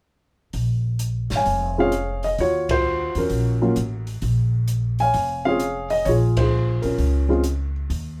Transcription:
0.53 A#1, open hi-hat
0.99 closed hi-hat
1.30 G#1, snare, open hi-hat
1.35 C#5 F5 G#5
1.46 F1, open hi-hat
1.78 G#3 C4 C#4 F4 G#4 C#5 F5
1.92 closed hi-hat
2.23 D#5, open hi-hat
2.38 D#2 F4 F#4 C#5, open hi-hat
2.69 F4 F#4 C5, kick, ride
3.15 E2 C#4 F#4 A#4, open hi-hat
3.30 A#1, open hi-hat
3.62 F#3 A#3 C#4 F4
3.76 A1, closed hi-hat
4.07 open hi-hat
4.22 A#1, open hi-hat
4.68 closed hi-hat
4.99 C#5 F5 G#5, open hi-hat
5.14 F1, open hi-hat
5.45 G#3 C4 C#4 F4 G#4 C#5 F5
5.60 closed hi-hat
5.90 D#5, open hi-hat
6.05 A#1 F4 G#4 C#5, open hi-hat
6.37 F4 G#4 C5, kick, ride
6.82 B1 C#4 F4 A#4, open hi-hat
6.98 C#2, open hi-hat
7.29 G#3 C4 C#4 F4
7.44 closed hi-hat
7.90 D#2, open hi-hat

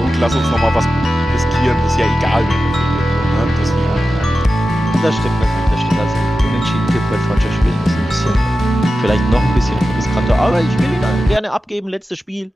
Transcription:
Already playing: A2 C#4 A4
0.06 E2 E3 G3 C#4 E4
0.31 D#2 G3 C#4 E4 E6
0.44 C#6
0.55 E1 E3 G3 D4 E4 B4 A5
0.79 E1 D4 E4 B4
1.03 E2 G3 D4 E4 B4 B5
1.27 E1 D4 E4 B4
1.52 E1 E3 G3 D4 E4 B4 A5
1.76 E1 B4
1.89 A5
2.00 E1 G3 D4 E4 B4 B5
2.25 E1 D4 E4 B4
2.49 E1 E3 G3 D4 E4 B4 C#6
2.72 E1 D4 E4 B4 E6
2.97 E1 G3 D4 E4 B4
3.22 E1 D4 E4 B4
3.46 E1 E3 G3 D4 E4 B4
3.71 E1 B4
3.95 B1 G3 D4 E4 B4
4.18 E1 D4 E4 B4
4.23 D4 D6
4.35 C#6
4.44 A1 A2 E3 G3 C#4 E4 A4, kick, open hi-hat
4.49 A5
4.68 A1 G3 C#4 E4 A4, open hi-hat
4.87 C#6
4.92 A2 G3 C#4 E4 G4 A4, snare, open hi-hat
4.97 B5
5.17 A1 G3 C#4 E4 A4, open hi-hat
5.40 A1 A2 E3 G3 C#4 E4 A4 A5, kick, open hi-hat
5.66 A1 G4, kick, open hi-hat
5.77 A5
5.89 A1 G3 C#4 E4 A4 B5, snare, open hi-hat
6.14 A1 G3 C#4 E4 A4, open hi-hat
6.39 A1 A2 E3 G3 C#4 E4 A4 C#6, kick, open hi-hat
6.62 A1 C#4 E4 A4 E6, open hi-hat
6.66 G3
6.87 A1 G3 C#4 E4 G4 A4, snare, open hi-hat
7.12 A1 G3 C#4 E4 A4, open hi-hat
7.36 A1 A2 E3 G3 C#4 E4 A4, kick, open hi-hat
7.61 A1 G4, kick, open hi-hat
7.85 E2 G3 C#4 E4 A4, snare, open hi-hat
8.09 A1 G3 C#4 E4 A4 E6, open hi-hat
8.27 C#6
8.34 B1 B2 F#3 A3 D4 A4 A5, kick, open hi-hat
8.58 B1 A3 D4 A4, open hi-hat
8.82 B2 F#3 A3 D4 F#4 A4, snare, open hi-hat
8.87 B5
9.07 B1 A3 D4 A4, open hi-hat
9.31 B1 B2 F#3 A3 D4 A4 A5, kick, open hi-hat
9.56 B1 F#4, kick, open hi-hat
9.79 B1 F#3 A3 D4 A4, snare, open hi-hat
10.04 B1 A3 D4 A4, open hi-hat
10.28 B1 B2 F#3 A3 D4 A4, kick, open hi-hat
10.53 B1 A3 D4 A4, open hi-hat
10.77 B1 F#3 A3 D4 F#4 A4, snare, open hi-hat
11.01 B1 A3 D4 A4, open hi-hat
11.26 B1 B2 F#3 A3 D4 A4, kick, open hi-hat

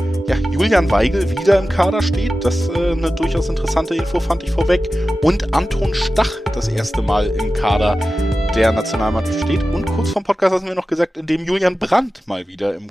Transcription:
Already playing: E2
0.14 B4, shaker
0.28 E2 D4, kick, shaker
0.45 low woodblock
0.59 E5, shaker
0.76 B1 G4, shaker
0.90 B4, kick, low woodblock, shaker
1.21 E2, shaker
1.37 low woodblock, shaker
1.51 D5, kick, cross-stick, shaker
1.69 E2
1.82 D4, low woodblock, shaker
2.00 E2, shaker
2.13 B4, kick, shaker
2.30 G4, low woodblock
2.45 E2, shaker
2.61 B4, shaker
2.75 A1 C#4, kick, low woodblock, shaker
3.06 E5, shaker
3.23 E1 G4, low woodblock, shaker
3.37 A4, kick, shaker
3.68 A1, low woodblock, shaker
3.85 shaker
3.99 C#5, kick, cross-stick, shaker
4.15 A1, low woodblock
4.30 C#4, shaker
4.47 A1, shaker
4.60 A4, kick, low woodblock, shaker
4.77 G4
4.92 A1, shaker
5.08 A4, low woodblock, shaker
5.23 A1 C#4, kick, shaker
5.53 E5, low woodblock, shaker
5.70 E1 G4, shaker
5.85 A4, kick, shaker
6.01 low woodblock
6.15 A1, shaker
6.33 shaker
6.46 C#5, kick, cross-stick, low woodblock, shaker
6.63 A2
6.77 C#4, shaker
6.94 A1, low woodblock, shaker
7.08 A4, kick, shaker
7.25 G4
7.39 E1, low woodblock, shaker
7.56 A4, shaker
7.69 E2 E3 D4 G4 F#5, kick, shaker
8.01 E5, low woodblock, shaker
8.18 B1 G4, shaker
8.32 B4, kick, shaker
8.49 low woodblock
8.63 E2, shaker
8.80 shaker
8.94 D5, kick, cross-stick, low woodblock, shaker
9.11 E2
9.25 D4, shaker
9.42 E2, low woodblock, shaker
9.56 B4, kick, shaker
9.73 G4
9.87 E2 B4, low woodblock, shaker
10.04 B4, shaker

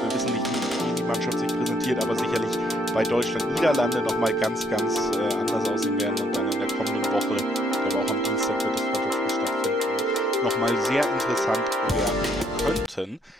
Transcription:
Already playing: A#3 C4 D4 E4 G4 A#4 D5 F5
0.10 E5, closed hi-hat, ride, swell
0.20 ride
0.27 G5, closed hi-hat, ride
0.45 snare, closed hi-hat, ride
0.54 snare, ride
0.61 C4 D4 E4 G4 A#4, snare, closed hi-hat, ride
0.71 snare, ride
0.78 G1 F3 A#3 D4 E4 G4 A4 G5, closed hi-hat
0.97 closed hi-hat
1.14 closed hi-hat
1.30 A#3 D4 F4 G4 A4, closed hi-hat
1.49 F1, closed hi-hat
1.66 D2, closed hi-hat
1.84 C4, closed hi-hat
2.00 A#3 D4 F4 G4 A4, closed hi-hat
2.10 G1
2.17 A#3 D4 F4 G4 A4, closed hi-hat
2.27 G1
2.36 closed hi-hat
2.53 F4, closed hi-hat
2.69 A#3 D4 F4 G4 A4, closed hi-hat
2.88 G1, closed hi-hat
3.05 closed hi-hat
3.22 G1, closed hi-hat
3.39 A#3 D4 F4 G4 A4, closed hi-hat
3.55 A#3 D4 F4 G4 A4, closed hi-hat
3.75 closed hi-hat
3.92 closed hi-hat
4.07 A#3 D4 F4 G4 A4, closed hi-hat
4.26 closed hi-hat
4.44 G4, closed hi-hat
4.61 closed hi-hat
4.78 D2 A#3 D4 F4 G4 A4, closed hi-hat
4.94 A#3 D4 F4 G4 A4, closed hi-hat
5.13 G2, closed hi-hat
5.31 closed hi-hat
5.46 G1 A#3 D4 F4 G4 A4, closed hi-hat
5.65 G2 E4, closed hi-hat
5.82 D4, closed hi-hat
6.00 closed hi-hat
6.08 A#3 D4 F4 G4 A#4
6.17 closed hi-hat
6.33 C2 A#3 C4 D4 E4 G4 A#4 E5 C6, closed hi-hat
6.52 closed hi-hat
6.69 closed hi-hat
6.85 C4 D4 E4 G4 A#4, closed hi-hat
7.02 A#1 C4 D4 E4 G4 A#4, closed hi-hat
7.21 G1, closed hi-hat
7.38 C4, closed hi-hat
7.54 C4 D4 E4 G4 A#4, closed hi-hat
7.65 C2
7.72 C4 D4 E4 G4 A#4, closed hi-hat
7.82 C2
7.91 closed hi-hat
8.08 E4, closed hi-hat
8.24 C4 D4 E4 G4 A#4, closed hi-hat
8.41 C2 C4 D4 E4 G4 A#4, closed hi-hat
8.60 closed hi-hat
8.77 C2, closed hi-hat
8.93 C4 D4 E4 G4 A#4, closed hi-hat
9.10 C4 D4 E4 G4 A#4, closed hi-hat
9.29 closed hi-hat
9.45 C4 D4 E4 G4 A#4, closed hi-hat
9.64 A#4, closed hi-hat
9.80 C4 D4 E4 G4 A#4, closed hi-hat
9.98 A4, closed hi-hat
10.14 C4 D4 E4 G4 A#4, closed hi-hat
10.33 G1 G4, closed hi-hat
10.49 C4 D4 E4 G4 A#4, closed hi-hat
10.66 G1 C4 D4 E4 G4 A#4, closed hi-hat
10.83 C4 D4 E4 G4 A#4, closed hi-hat
11.01 C2 C4 D4 E4 F4 G4 A#4, closed hi-hat
11.18 C4 D4 E4 G4 A#4, closed hi-hat, swell
11.35 E2 C4 D4 E4 G4 A#4, closed hi-hat
11.53 C4 D4 E4 G4 A#4, closed hi-hat
11.70 C4 D4 E4 G4 A#4, closed hi-hat
11.88 G1 A#3 D4 F4 G4 A4 D5 F5 A5, kick, closed hi-hat, crash, ride, impact
11.99 snare
12.07 closed hi-hat, ride, high bongo, cabasa
12.24 snare, closed hi-hat, ride
12.33 ride
12.40 A#3 D4 F4 G4 A5, kick, closed hi-hat, ride, high bongo, cabasa
12.59 F1 A#4, closed hi-hat, ride
12.68 high bongo
12.76 D2, kick, closed hi-hat, ride, cabasa

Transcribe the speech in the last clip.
Wir wissen nicht, wie, wie die Mannschaft sich präsentiert, aber sicherlich bei Deutschland Niederlande nochmal ganz, ganz äh, anders aussehen werden und dann in der kommenden Woche, ich glaube auch am Dienstag wird das Freundschaftsspiel stattfinden, nochmal sehr interessant werden könnten.